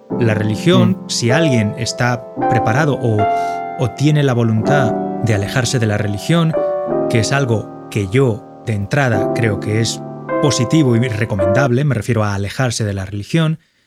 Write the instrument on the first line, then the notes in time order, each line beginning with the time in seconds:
grand piano
Already playing: A3 A#3 D4 E4 G4 A4
0.10 F2 C3 G3 C4 A4
1.29 A4 E5
2.36 C3 F3 D4 F4
2.41 C5 G5
3.19 A4 F5
4.57 E2 B2
4.63 G3 D4 E5
4.67 G4 F#5
6.53 F#4 D5
6.85 D#2 A#2 F3 C#4
6.90 G4 D#5
9.13 D2 A2 F3 C4 G4 E5
10.29 E4 C5
11.39 F4 D5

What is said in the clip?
La religión, Mm. si alguien está preparado o, o tiene la voluntad de alejarse de la religión, que es algo que yo de entrada creo que es positivo y recomendable, me refiero a alejarse de la religión,